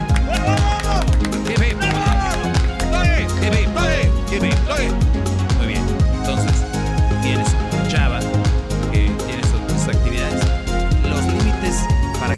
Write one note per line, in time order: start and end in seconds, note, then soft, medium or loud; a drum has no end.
0.00 2.02 D#3 medium
0.00 2.02 C4 medium
0.00 0.12 G#5 loud
0.09 0.41 G#1 loud
0.09 0.44 G#3 medium
0.09 0.14 G#3 medium
0.09 2.04 A#3 medium
0.09 0.44 C4 medium
0.09 0.44 D#4 medium
0.09 0.14 G#4 medium
0.09 0.44 C5 loud
0.09 0.35 F5 loud
0.09 kick loud
0.09 closed hi-hat medium
0.09 ride medium
0.09 cabasa medium
0.22 0.30 C4 medium
0.22 0.30 C5 medium
0.34 0.46 G#3 medium
0.34 0.46 G#4 medium
0.34 1.04 D#5 medium
0.34 open hi-hat loud
0.34 cabasa loud
0.47 0.56 G#2 loud
0.47 0.70 G#3 medium
0.47 0.70 C4 medium
0.47 0.70 D#4 medium
0.47 0.70 C5 medium
0.47 closed hi-hat medium
0.47 cabasa soft
0.58 0.67 G#4 loud
0.58 0.67 G#5 medium
0.58 kick loud
0.58 clap loud
0.58 closed hi-hat medium
0.58 ride medium
0.58 cabasa medium
0.71 closed hi-hat soft
0.83 1.15 G#1 loud
0.83 0.98 G#3 medium
0.83 0.98 C4 medium
0.83 0.98 D#4 medium
0.83 0.98 A#4 loud
0.83 open hi-hat loud
0.83 cabasa medium
0.96 cross-stick medium
0.96 closed hi-hat medium
0.96 cabasa soft
1.07 1.30 G#3 medium
1.07 1.30 C4 medium
1.07 1.30 D#4 medium
1.07 1.13 D#4 medium
1.07 1.30 C5 medium
1.07 1.13 D#5 medium
1.07 kick loud
1.07 closed hi-hat medium
1.07 ride medium
1.07 cabasa medium
1.21 1.52 G#2 medium
1.21 1.28 G#3 loud
1.21 1.28 G#4 medium
1.21 clap soft
1.21 closed hi-hat soft
1.32 1.67 G#3 medium
1.32 1.67 C4 medium
1.32 1.67 D#4 medium
1.32 1.67 A#4 medium
1.32 cross-stick medium
1.32 open hi-hat loud
1.32 cabasa loud
1.45 1.50 G#4 medium
1.45 1.50 G#5 medium
1.45 closed hi-hat medium
1.45 cabasa soft
1.57 1.66 G#1 medium
1.57 1.62 G#4 medium
1.57 1.62 G#5 medium
1.57 kick loud
1.57 clap loud
1.57 closed hi-hat medium
1.57 ride medium
1.57 cabasa medium
1.70 1.80 G#3 medium
1.70 1.81 G#3 medium
1.70 1.80 C4 medium
1.70 1.80 D#4 medium
1.70 1.81 G#4 medium
1.70 1.80 F5 loud
1.70 closed hi-hat soft
1.82 2.00 G#1 loud
1.82 1.90 F#3 medium
1.82 1.97 G#3 loud
1.82 1.97 C4 medium
1.82 1.97 D#4 medium
1.82 1.90 F#4 medium
1.82 1.97 A#4 loud
1.82 open hi-hat loud
1.82 cabasa medium
1.94 2.02 G#4 medium
1.94 2.02 G#5 medium
1.94 closed hi-hat medium
1.94 cabasa soft
2.06 2.38 F1 loud
2.06 4.01 F3 medium
2.06 2.41 G#3 medium
2.06 4.01 G#3 medium
2.06 2.11 G#3 medium
2.06 2.41 C4 medium
2.06 4.01 C4 medium
2.06 2.41 F4 medium
2.06 2.11 G#4 medium
2.06 2.41 C5 loud
2.06 2.19 F5 loud
2.06 kick loud
2.06 closed hi-hat medium
2.06 ride medium
2.06 cabasa medium
2.19 2.26 C4 medium
2.19 2.26 C5 medium
2.19 2.44 G#5 loud
2.31 2.43 G#3 medium
2.31 2.43 G#4 medium
2.31 open hi-hat loud
2.31 cabasa loud
2.44 2.52 F2 loud
2.44 2.67 G#3 medium
2.44 2.67 C4 medium
2.44 2.67 F4 medium
2.44 2.67 C5 loud
2.44 2.66 F#5 loud
2.44 closed hi-hat medium
2.44 cabasa soft
2.55 2.63 G#4 loud
2.55 2.63 G#5 medium
2.55 kick loud
2.55 clap loud
2.55 closed hi-hat medium
2.55 ride medium
2.55 cabasa medium
2.68 2.80 F5 loud
2.68 closed hi-hat soft
2.80 3.12 F1 medium
2.80 2.95 G#3 loud
2.80 2.95 C4 medium
2.80 2.95 F4 medium
2.80 2.95 A#4 loud
2.80 3.81 D#5 loud
2.80 open hi-hat loud
2.80 cabasa medium
2.93 closed hi-hat medium
2.93 cabasa soft
3.05 3.27 G#3 medium
3.05 3.27 C4 medium
3.05 3.09 D#4 medium
3.05 3.27 F4 medium
3.05 3.27 C5 medium
3.05 3.09 D#5 medium
3.05 kick loud
3.05 closed hi-hat medium
3.05 ride medium
3.05 cabasa medium
3.17 3.49 F2 medium
3.17 3.25 G#3 loud
3.17 3.25 G#4 medium
3.17 cross-stick medium
3.17 closed hi-hat soft
3.29 3.64 G#3 medium
3.29 3.63 C4 medium
3.29 3.64 F4 medium
3.29 3.64 A#4 medium
3.29 open hi-hat loud
3.29 cabasa loud
3.42 3.46 G#4 medium
3.42 3.46 G#5 medium
3.42 cross-stick medium
3.42 closed hi-hat medium
3.42 cabasa soft
3.54 3.63 F1 medium
3.54 3.59 G#4 medium
3.54 3.59 G#5 medium
3.54 kick loud
3.54 clap loud
3.54 closed hi-hat medium
3.54 ride medium
3.54 cabasa medium
3.67 3.77 G#3 medium
3.67 3.77 C4 medium
3.67 3.77 F4 medium
3.67 3.77 G#4 medium
3.67 3.77 F5 loud
3.67 cross-stick medium
3.67 clap soft
3.67 closed hi-hat soft
3.78 3.97 F1 loud
3.78 3.86 F3 medium
3.78 3.93 G#3 loud
3.78 3.93 C4 medium
3.78 3.93 F4 medium
3.78 3.86 F4 medium
3.78 3.93 A#4 loud
3.78 4.48 C#5 medium
3.78 open hi-hat loud
3.78 cabasa medium
3.91 3.98 G#4 medium
3.91 3.98 G#5 medium
3.91 closed hi-hat medium
3.91 cabasa soft
4.03 4.35 F#1 loud
4.03 5.98 F#3 medium
4.03 4.08 G#3 medium
4.03 4.37 A#3 medium
4.03 5.98 A#3 medium
4.03 5.98 C#4 medium
4.03 4.37 C#4 medium
4.03 4.37 F#4 medium
4.03 4.08 G#4 medium
4.03 4.37 C#5 loud
4.03 kick loud
4.03 closed hi-hat medium
4.03 ride medium
4.03 cabasa medium
4.16 4.23 C#4 medium
4.16 4.23 C#5 medium
4.16 cabasa soft
4.27 4.39 G#3 medium
4.27 4.39 G#4 medium
4.27 open hi-hat loud
4.27 cabasa medium
4.40 4.49 F#2 loud
4.40 4.63 A#3 medium
4.40 4.63 C#4 medium
4.40 4.63 F#4 medium
4.40 4.63 C#5 loud
4.40 closed hi-hat medium
4.40 cabasa soft
4.52 4.60 G#4 loud
4.52 4.60 G#5 medium
4.52 kick loud
4.52 clap loud
4.52 closed hi-hat medium
4.52 ride medium
4.52 cabasa medium
4.65 closed hi-hat soft
4.76 5.09 F#1 medium
4.76 4.92 A#3 loud
4.76 4.92 C#4 medium
4.76 4.92 F#4 medium
4.76 4.92 A#4 loud
4.76 open hi-hat loud
4.76 cabasa medium
4.88 cross-stick medium
4.88 closed hi-hat soft
4.88 cabasa soft
5.01 5.24 A#3 medium
5.01 5.24 C#4 medium
5.01 5.06 D#4 medium
5.01 5.24 F#4 medium
5.01 5.24 C#5 medium
5.01 5.06 D#5 medium
5.01 kick loud
5.01 closed hi-hat medium
5.01 ride medium
5.01 cabasa medium
5.14 5.45 F#2 medium
5.14 5.21 G#3 loud
5.14 5.21 G#4 medium
5.14 clap soft
5.14 closed hi-hat soft
5.26 cross-stick medium
5.26 open hi-hat loud
5.26 cabasa loud
5.39 5.46 F#3 medium
5.39 5.59 A#3 medium
5.39 5.59 C#4 medium
5.39 5.59 F#4 medium
5.39 5.46 F#4 medium
5.39 5.59 F#5 medium
5.39 closed hi-hat soft
5.39 cabasa soft
5.50 5.60 F#1 medium
5.50 5.62 C4 medium
5.50 5.62 C5 medium
5.50 kick loud
5.50 clap loud
5.50 closed hi-hat medium
5.50 ride medium
5.50 cabasa medium
5.63 5.68 G#2 medium
5.63 5.68 G#3 medium
5.63 5.72 A#3 loud
5.63 5.72 C#4 medium
5.63 5.72 F#4 medium
5.63 5.72 D#5 loud
5.63 closed hi-hat soft
5.75 5.93 F#1 loud
5.75 5.87 G#3 medium
5.75 5.97 A#3 medium
5.75 5.97 C#4 medium
5.75 5.97 F#4 medium
5.75 5.87 G#4 medium
5.75 5.97 F#5 loud
5.75 open hi-hat loud
5.75 cabasa loud
5.88 5.99 G#3 medium
5.88 5.99 G#4 medium
5.88 closed hi-hat soft
5.88 cabasa soft
6.00 6.32 G#1 loud
6.00 9.89 D#3 medium
6.00 7.94 G#3 medium
6.00 6.34 G#3 medium
6.00 6.04 G#3 medium
6.00 9.89 C4 medium
6.00 6.34 C4 medium
6.00 6.34 D#4 medium
6.00 6.04 G#4 medium
6.00 6.34 C5 loud
6.00 6.13 D#5 loud
6.00 kick loud
6.00 closed hi-hat medium
6.00 ride medium
6.00 cabasa soft
6.13 6.20 C4 medium
6.13 6.20 C5 medium
6.13 6.38 F#5 loud
6.24 6.36 G#3 medium
6.24 6.36 G#4 medium
6.24 open hi-hat loud
6.24 cabasa medium
6.37 6.46 G#2 loud
6.37 6.60 G#3 medium
6.37 6.60 C4 medium
6.37 6.60 D#4 medium
6.37 6.60 C5 loud
6.37 6.48 F5 loud
6.37 closed hi-hat medium
6.37 cabasa soft
6.49 6.57 G#4 loud
6.49 6.57 G#5 medium
6.49 kick loud
6.49 clap loud
6.49 closed hi-hat medium
6.49 ride medium
6.49 cabasa soft
6.62 6.74 F#5 loud
6.62 closed hi-hat soft
6.73 7.05 G#1 loud
6.73 6.88 G#3 medium
6.73 6.88 C4 medium
6.73 6.88 D#4 medium
6.73 6.88 A#4 loud
6.73 7.75 G#5 loud
6.73 open hi-hat loud
6.73 cabasa medium
6.86 closed hi-hat soft
6.86 cabasa soft
6.98 7.20 G#3 medium
6.98 7.20 C4 medium
6.98 7.03 D#4 medium
6.98 7.20 D#4 medium
6.98 7.20 C5 medium
6.98 7.03 D#5 medium
6.98 kick loud
6.98 closed hi-hat medium
6.98 ride medium
6.98 cabasa medium
7.11 7.42 G#2 medium
7.11 7.18 G#3 loud
7.11 7.18 G#4 medium
7.11 cross-stick medium
7.11 closed hi-hat soft
7.22 7.57 G#3 medium
7.22 7.57 C4 medium
7.22 7.57 D#4 medium
7.22 7.57 A#4 medium
7.22 open hi-hat loud
7.22 cabasa medium
7.35 7.40 G#4 medium
7.35 7.40 G#5 medium
7.35 cross-stick medium
7.35 closed hi-hat medium
7.35 cabasa soft
7.47 7.57 G#1 medium
7.47 7.52 G#4 medium
7.47 7.52 G#5 medium
7.47 kick loud
7.47 clap loud
7.47 closed hi-hat medium
7.47 ride medium
7.47 cabasa medium
7.60 7.70 G#3 medium
7.60 7.71 G#3 medium
7.60 7.70 C4 medium
7.60 7.70 D#4 medium
7.60 7.71 G#4 medium
7.60 7.70 F5 loud
7.60 cross-stick medium
7.60 clap soft
7.60 closed hi-hat soft
7.71 7.90 G#1 loud
7.71 7.80 F#3 medium
7.71 7.87 G#3 loud
7.71 7.87 C4 medium
7.71 7.87 D#4 medium
7.71 7.80 F#4 medium
7.71 7.87 A#4 loud
7.71 8.42 F5 loud
7.71 open hi-hat loud
7.71 cabasa medium
7.84 7.92 G#4 medium
7.84 7.92 G#5 medium
7.84 closed hi-hat soft
7.84 cabasa soft
7.95 8.28 G#1 loud
7.95 8.31 G#3 medium
7.95 8.01 G#3 medium
7.95 9.91 A#3 medium
7.95 8.31 C4 medium
7.95 8.31 D#4 medium
7.95 8.01 G#4 medium
7.95 8.31 C5 loud
7.95 kick loud
7.95 closed hi-hat medium
7.95 ride medium
7.95 cabasa medium
8.09 8.16 C4 medium
8.09 8.16 C5 medium
8.21 8.33 G#3 medium
8.21 8.33 G#4 medium
8.21 open hi-hat loud
8.21 cabasa medium
8.34 8.42 G#2 loud
8.34 8.57 G#3 medium
8.34 8.57 C4 medium
8.34 8.57 D#4 medium
8.34 8.57 C5 loud
8.34 closed hi-hat medium
8.34 cabasa soft
8.46 8.53 G#4 loud
8.46 8.53 G#5 medium
8.46 kick loud
8.46 clap loud
8.46 closed hi-hat medium
8.46 ride medium
8.46 cabasa medium
8.58 closed hi-hat soft
8.70 9.02 G#1 medium
8.70 8.85 G#3 loud
8.70 8.85 C4 medium
8.70 8.85 D#4 medium
8.70 8.85 A#4 loud
8.70 open hi-hat loud
8.70 cabasa medium
8.83 cross-stick medium
8.83 closed hi-hat medium
8.83 cabasa soft
8.95 9.17 G#3 medium
8.95 9.17 C4 medium
8.95 9.17 D#4 medium
8.95 8.99 D#4 medium
8.95 9.17 C5 medium
8.95 8.99 D#5 medium
8.95 kick loud
8.95 closed hi-hat medium
8.95 ride medium
8.95 cabasa medium
9.07 9.39 G#2 medium
9.07 9.15 G#3 loud
9.07 9.15 G#4 medium
9.07 clap soft
9.07 closed hi-hat soft
9.19 9.54 G#3 medium
9.19 9.54 C4 medium
9.19 9.54 D#4 medium
9.19 9.54 A#4 medium
9.19 cross-stick medium
9.19 open hi-hat loud
9.19 cabasa medium
9.32 9.37 G#4 medium
9.32 9.37 G#5 medium
9.32 closed hi-hat medium
9.32 cabasa soft
9.44 9.53 G#1 medium
9.44 9.49 G#4 medium
9.44 9.49 G#5 medium
9.44 kick loud
9.44 clap loud
9.44 closed hi-hat medium
9.44 ride medium
9.44 cabasa soft
9.57 9.67 G#3 medium
9.57 9.68 G#3 medium
9.57 9.67 C4 medium
9.57 9.67 D#4 medium
9.57 9.68 G#4 medium
9.57 9.67 F5 loud
9.57 closed hi-hat soft
9.68 9.87 G#1 loud
9.68 9.76 F#3 medium
9.68 9.83 G#3 loud
9.68 9.83 C4 medium
9.68 9.83 D#4 medium
9.68 9.76 F#4 medium
9.68 9.83 A#4 loud
9.68 open hi-hat loud
9.68 cabasa loud
9.81 9.89 G#4 medium
9.81 9.89 G#5 medium
9.81 closed hi-hat medium
9.81 cabasa soft
9.93 10.25 F1 loud
9.93 11.88 F3 medium
9.93 11.88 G#3 medium
9.93 10.27 G#3 medium
9.93 9.98 G#3 medium
9.93 11.88 C4 medium
9.93 10.27 C4 medium
9.93 10.27 F4 medium
9.93 9.98 G#4 medium
9.93 10.27 C5 loud
9.93 10.05 D#5 medium
9.93 kick loud
9.93 closed hi-hat medium
9.93 ride medium
9.93 cabasa soft
10.06 10.13 C4 medium
10.06 10.13 C5 medium
10.06 10.31 D#5 medium
10.17 10.30 G#3 medium
10.17 10.30 G#4 medium
10.17 open hi-hat loud
10.17 cabasa medium
10.30 10.39 F2 loud
10.30 10.54 G#3 medium
10.30 10.54 C4 medium
10.30 10.54 F4 medium
10.30 10.54 C5 loud
10.30 10.66 F5 loud
10.30 closed hi-hat medium
10.30 cabasa soft
10.42 10.50 G#4 loud
10.42 10.50 G#5 medium
10.42 kick loud
10.42 clap loud
10.42 closed hi-hat medium
10.42 ride medium
10.42 cabasa soft
10.55 closed hi-hat soft
10.67 10.99 F1 medium
10.67 10.82 G#3 loud
10.67 10.82 C4 medium
10.67 10.82 F4 medium
10.67 10.82 A#4 loud
10.67 11.18 F5 loud
10.67 open hi-hat loud
10.67 cabasa medium
10.79 closed hi-hat medium
10.79 cabasa soft
10.91 11.14 G#3 medium
10.91 11.14 C4 medium
10.91 10.96 D#4 medium
10.91 11.14 F4 medium
10.91 11.14 C5 medium
10.91 10.96 D#5 medium
10.91 kick loud
10.91 closed hi-hat medium
10.91 ride medium
10.91 cabasa medium
11.04 11.36 F2 medium
11.04 11.12 G#3 loud
11.04 11.12 G#4 medium
11.04 cross-stick medium
11.04 closed hi-hat soft
11.16 11.50 G#3 medium
11.16 11.50 C4 medium
11.16 11.50 F4 medium
11.16 11.50 A#4 medium
11.16 11.41 F#5 loud
11.16 open hi-hat loud
11.16 cabasa medium
11.29 11.33 G#4 medium
11.29 11.33 G#5 medium
11.29 cross-stick medium
11.29 closed hi-hat medium
11.29 cabasa soft
11.40 11.50 F1 medium
11.40 11.45 G#4 medium
11.40 11.45 G#5 medium
11.40 11.64 G#5 loud
11.40 kick loud
11.40 clap loud
11.40 closed hi-hat medium
11.40 ride medium
11.40 cabasa soft
11.53 11.63 G#3 medium
11.53 11.64 G#3 medium
11.53 11.63 C4 medium
11.53 11.63 F4 medium
11.53 11.64 G#4 medium
11.53 11.63 F5 loud
11.53 cross-stick medium
11.53 clap soft
11.53 closed hi-hat soft
11.65 11.84 F1 loud
11.65 11.73 F3 medium
11.65 11.80 G#3 loud
11.65 11.80 C4 medium
11.65 11.80 F4 medium
11.65 11.73 F4 medium
11.65 11.80 A#4 loud
11.65 12.34 A#5 loud
11.65 open hi-hat loud
11.65 cabasa medium
11.78 11.85 G#4 medium
11.78 11.85 G#5 medium
11.78 closed hi-hat medium
11.78 cabasa soft
11.90 12.22 F#1 loud
11.90 12.34 F#3 medium
11.90 11.95 G#3 medium
11.90 12.34 A#3 medium
11.90 12.24 A#3 medium
11.90 12.34 C#4 medium
11.90 12.24 C#4 medium
11.90 12.24 F#4 medium
11.90 11.95 G#4 medium
11.90 12.24 C#5 loud
11.90 kick loud
11.90 closed hi-hat medium
11.90 ride medium
11.90 cabasa soft
12.03 12.10 C#4 medium
12.03 12.10 C#5 medium
12.03 closed hi-hat soft
12.03 cabasa soft
12.14 12.26 G#3 medium
12.14 12.26 G#4 medium
12.14 cross-stick medium
12.14 open hi-hat loud
12.14 cabasa medium
12.27 12.34 F#2 loud
12.27 12.34 A#3 medium
12.27 12.34 C#4 medium
12.27 12.34 F#4 medium
12.27 12.34 C#5 loud
12.27 closed hi-hat medium
12.27 cabasa soft